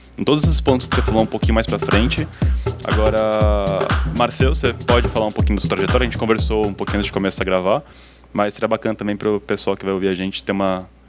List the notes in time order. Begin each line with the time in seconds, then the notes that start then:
0.43 kick, muted conga, high conga, shaker
0.68 cross-stick, low conga, shaker
0.83 muted conga, shaker
0.92 kick, clap, low conga, shaker
1.08 cross-stick, low conga
1.18 muted conga, high conga, shaker
1.33 shaker
1.43 kick, shaker
1.68 muted conga, high conga, shaker
1.82 cross-stick, high conga, shaker
1.92 kick, clap, shaker
2.07 muted conga, high conga
2.17 low conga, shaker
2.33 shaker
2.42 kick, muted conga, high conga, shaker
2.66 cross-stick, low conga, shaker
2.82 muted conga, shaker
2.91 kick, clap, shaker
3.06 cross-stick, low conga
3.16 muted conga, high conga, shaker
3.32 shaker
3.41 kick, shaker
3.66 muted conga, high conga, shaker
3.81 cross-stick, clap, shaker
3.91 kick, clap, shaker
4.05 muted conga, high conga
4.15 high conga, shaker
4.31 shaker
4.40 kick, muted conga, high conga, shaker
4.65 cross-stick, low conga, shaker
4.80 muted conga, shaker
4.90 kick, clap, low conga, shaker
5.04 cross-stick, low conga
5.15 muted conga, high conga, shaker
5.30 shaker
5.39 kick, shaker
5.64 muted conga, high conga, shaker
5.79 cross-stick, high conga, shaker
5.89 kick, clap, shaker
6.05 muted conga, high conga
6.14 low conga, shaker
6.29 shaker
6.38 kick, muted conga, high conga, shaker
6.64 cross-stick, low conga, shaker
6.79 muted conga, shaker
6.88 kick, clap, shaker
7.03 cross-stick, low conga
7.13 muted conga, high conga, shaker
7.29 shaker
7.38 kick, shaker
7.63 muted conga, high conga, shaker
7.77 cross-stick, clap, shaker
7.87 kick, clap, shaker
8.02 muted conga, high conga
8.12 high conga, shaker
8.28 shaker